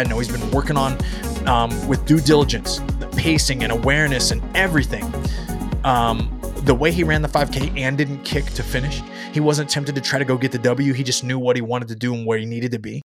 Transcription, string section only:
\new Staff \with { instrumentName = "String section" } { \time 4/4 \key fis \major \tempo 4 = 127 << { <fis ais gis'>1~ | <fis ais gis'>1~ | <fis ais gis'>1~ | <fis ais gis'>1 |
<fis ais cis' gis'>1~ | <fis ais cis' gis'>1 | } \\ { cis'1~ | cis'1 | dis'1~ | dis'1 |
r1 | r1 | } >> }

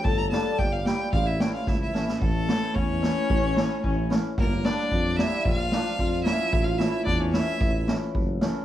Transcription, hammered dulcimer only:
\new Staff \with { instrumentName = "Hammered dulcimer" } { \time 2/4 \tempo 4 = 111 r8 <g bes d'>16 r8. <g bes e'>16 r16 | r8 <e a cis'>16 r8. <e a cis'>16 r16 | r8 <e a cis'>16 r8. <e a e'>16 r16 | r8 <e a cis'>16 r8. <e a cis'>16 r16 |
r8 <g bes d'>16 r8. <g bes d'>16 r16 | r8 <f bes d'>16 r8. <f bes cis'>16 r16 | r8 <e a cis'>16 r8. <e a cis'>16 r16 | r8 <e a cis'>16 r8. <e a cis'>16 r16 | }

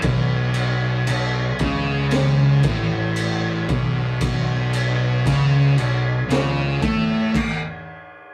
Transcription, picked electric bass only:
\new Staff \with { instrumentName = "Picked electric bass" } { \clef bass \time 4/4 \key a \lydian \tempo 4 = 58 b,,4 b,,8 cis,4 a,,4 b,,8~ | b,,4 cis,8 b,,8 cis,8 a,8 r4 | }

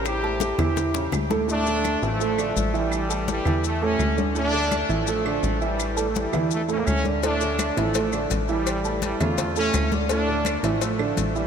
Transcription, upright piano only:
\new Staff \with { instrumentName = "Upright piano" } { \time 4/4 \key a \phrygian \tempo 4 = 167 <cis cis' cis''>8 <a a' a''>4 <e e' e''>4 <cis cis' cis''>4 <a, a a'>8 | \key d \minor <a, a a'>8 <d d' d''>4 <e e' e''>8 <a, a a'>8 <d d' d''>4 <e e' e''>8~ | <e e' e''>8 <a a' a''>4 <e e' e''>4 <a, a a'>4 <d d' d''>8 | <a, a a'>8 <d d' d''>4 <e e' e''>8 <a, a a'>8 <d d' d''>4 <e e' e''>8~ |
<e e' e''>8 <a a' a''>4 <e e' e''>4 <a, a a'>4 <d d' d''>8 | <a, a a'>8 <d d' d''>4 <e e' e''>8 <a, a a'>8 <d d' d''>4 <e e' e''>8~ | <e e' e''>8 <a a' a''>4 <cis cis' e''>4 <a, a a'>4 <d d' d''>8 | <a, a a'>8 <d d' d''>4 <e e' e''>8 <a, a a'>8 <d d' d''>4 <e e' e''>8 | }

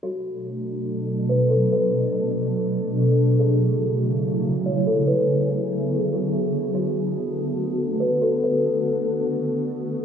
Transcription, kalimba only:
\new Staff \with { instrumentName = "Kalimba" } { \time 4/4 \key b \dorian \tempo 4 = 143 fis'2 r4 b'8 a'8 | b'2. r4 | gis'2 r4 cis''8 a'8 | b'2~ b'8 gis'8 r4 |
fis'2 r4 b'8 a'8 | b'2. r4 | }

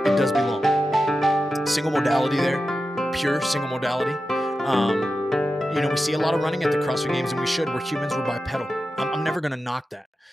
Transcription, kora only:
<<
  \new Staff \with { instrumentName = "Kora" } { \time 4/4 \key g \mixolydian \tempo 4 = 102 g'16 a'16 g'8. r16 e''8 d''8. b'8 a'8 g'16~ | g'16 g'16 f'8. r16 d''8 c''8. a'8 g'8 f'16~ | f'16 a'16 g'8. r16 e''8 d''8. b'8 a'8 g'16~ | g'16 g'16 f'8. r16 d''8 c''8. a'8 g'8 f'16 | }
  \new Staff \with { instrumentName = "Kora" } { \clef bass \time 4/4 \key g \mixolydian g,8 r8 d8 r16 d8 r16 d8 r16 d8 r16 | f8 r8 c'8 r16 c'8 r16 c'8 r16 c'8 r16 | g,8 r8 d8 r16 d8 r16 d8 r16 d8 r16 | f8 r8 c'8 r16 c'8 r16 c'8 r16 c'8 r16 | }
>>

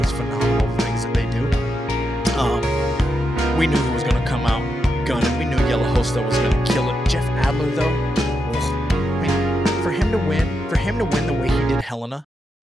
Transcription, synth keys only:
\new Staff \with { instrumentName = "Synth keys" } { \time 4/4 \key fis \major \tempo 4 = 81 << { r2. r16 <eis' gis'>16 <ais' cis''>16 ais'16~ | ais'16 r2. r8. | r1 | r1 | } \\ { <ais cis' eis' gis'>8 <ais cis' eis' gis'>4. r2 | <b dis' eis' ais'>8 <b dis' eis' ais'>4. r4. <d' fis' gis' cis''>8~ | <d' fis' gis' cis''>8 <d' fis' gis' cis''>4. r2 | <cis' eis' gis' ais'>8 <cis' eis' gis' ais'>4. r4. <cis' eis' gis' a' ais'>8 | } >> }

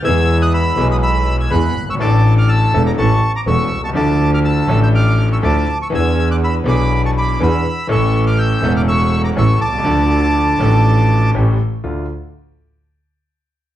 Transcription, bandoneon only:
\new Staff \with { instrumentName = "Bandoneon" } { \time 4/4 \key d \minor \tempo 4 = 122 <e''' gis'''>8. <ees''' fis'''>16 <b'' e'''>8. <b'' ees'''>16 <b'' e'''>8. <e''' gis'''>16 <b'' fis'''>8. <cis''' e'''>16 | <a'' d'''>8. <d''' f'''>16 <a'' e'''>8. <bes'' d'''>16 <a'' cis'''>8. <bes'' d'''>16 <cis''' e'''>8. <a'' cis'''>16 | <a'' d'''>8. <d''' f'''>16 <a'' e'''>8. <e''' g'''>16 <d''' f'''>8. <cis''' e'''>16 <a'' d'''>8. <cis''' e'''>16 | <e''' gis'''>8. <d''' fis'''>16 <b'' e'''>8 <b'' d'''>8. <a'' cis'''>16 <b'' d'''>8 <b'' e'''>4 |
<cis''' e'''>8. <d''' f'''>16 <e''' g'''>8. <d''' f'''>16 <cis''' e'''>8. <bes'' d'''>16 <cis''' e'''>8 <a'' d'''>8~ | <a'' d'''>2. r4 | r1 | }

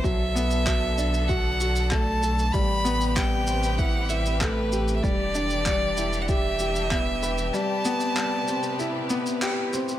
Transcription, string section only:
\new Staff \with { instrumentName = "String section" } { \time 4/4 \key a \dorian \tempo 4 = 96 << { d1 | <c b'>1 | <e d'>1 | <c b'>1 | } \\ { a'1 | g'1 | g'1~ | g'1 | } >> }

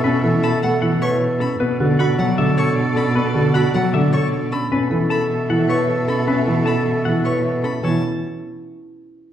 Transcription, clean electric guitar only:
\new Staff \with { instrumentName = "Clean electric guitar" } { \time 4/4 \key fis \phrygian \tempo 4 = 154 b'8 r8 a''8 r8 fis''8 cis''8 r8 a'8 | b'8 r8 fis''8 r8 e''8 cis''8 r8 a'8 | b'8 r8 fis''8 r8 e''8 cis''8 r8 a'8 | b'8 r8 a''8 r8 fis''8 cis''8 r8 a'8 |
b'8 r8 a''8 r8 fis''8 cis''8 r8 a'8 | cis''8 r2. r8 | }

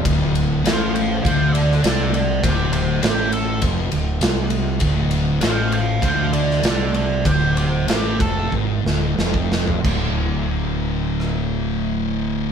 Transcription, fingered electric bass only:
\new Staff \with { instrumentName = "Fingered electric bass" } { \clef bass \time 4/4 \key d \minor \tempo 4 = 99 d,,4 a,,4 d,4 c,4 | d,,4 a,,4 f,,8 d,,8 c,4 | d,,4 a,,4 d,4 c,4 | d,,4 a,,8 f,,8 gis,,8 d,,8 f,,4 |
d,,1 | }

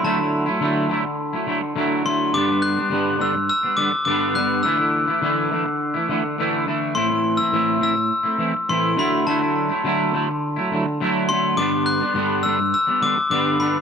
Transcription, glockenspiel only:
\new Staff \with { instrumentName = "Glockenspiel" } { \time 4/4 \key d \mixolydian \tempo 4 = 104 a''2 r4. c'''8 | d'''8 fis'''4 e'''8 e'''8 d'''8 d'''8 fis'''8 | e'''2 r2 | c'''8. e'''8. e'''4. c'''8 b''8 |
a''2 r4. c'''8 | d'''8 fis'''4 e'''8 e'''8 d'''8 d'''8 b''8 | }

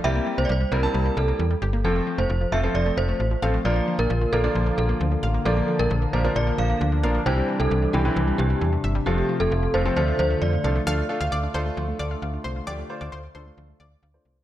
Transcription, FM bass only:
\new Staff \with { instrumentName = "FM bass" } { \clef bass \time 4/4 \key d \minor \tempo 4 = 133 c,8 r16 c,16 c,8 c,8 c,8 c,8 e,8 g,,8 | f,,8 r16 f,,16 f,,8 f,,8 f,,8 f,,8 a,,8 a,,8 | bes,,8 r16 bes,,16 bes,,8 bes,,8 bes,,8 bes,,8 d,8 a,,8 | bes,,8 r16 bes,,16 bes,,8 bes,,8 bes,,8 bes,,8 d,8 bes,,8 |
c,8 r16 c,16 c,8 c,8 c,8 c,8 e,8 g,,8 | f,,8 r16 f,,16 f,,8 f,,8 d,8 d,8 f,8 c,8 | d,8 r16 d,16 d,8 d,8 d,8 d,8 d,8 c,8 | d,8 r16 d,16 d,8 d,8 d,8 d,8 d,8 c,8 | }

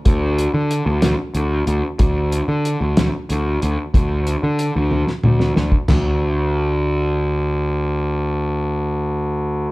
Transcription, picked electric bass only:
\new Staff \with { instrumentName = "Picked electric bass" } { \clef bass \time 6/8 \key c \lydian \tempo 4. = 62 d,8. d8 d,8 r16 d,8 d,16 r16 | d,8. d8 d,8 r16 d,8 d,16 r16 | d,8. d8 d,8 r16 d,8 d,16 r16 | d,2.~ |
d,2. | }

